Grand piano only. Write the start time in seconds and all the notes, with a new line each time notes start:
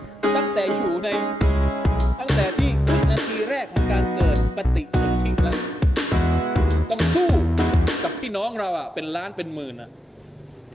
0.23 G#3 C#4 D#4 G#4
0.67 G#3 C#4 D#4 G#4
1.11 G#3 C#4 D#4 G#4
1.41 G#3 C#4 E4 G#4
1.85 G#3 C#4 E4 G#4
2.88 G#3 C#4 E4 G#4
3.76 F#3 B3 D#4 F#4
4.20 F#3 B3 D#4 F#4
4.93 F#3 B3 D#4 F#4
5.38 F#3 B3 D#4 F#4
6.11 G#3 B3 E4 F#4
6.55 G#3 B3 E4 F#4
7.58 G#3 B3 E4 F#4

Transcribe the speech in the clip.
ตั้งแต่อยู่ในตั้งแต่ที่วินาทีแรกของการเกิดปฏิสนธิแล้วต้องสู้กับพี่น้องเราอะเป็นล้านเป็นหมื่นอะ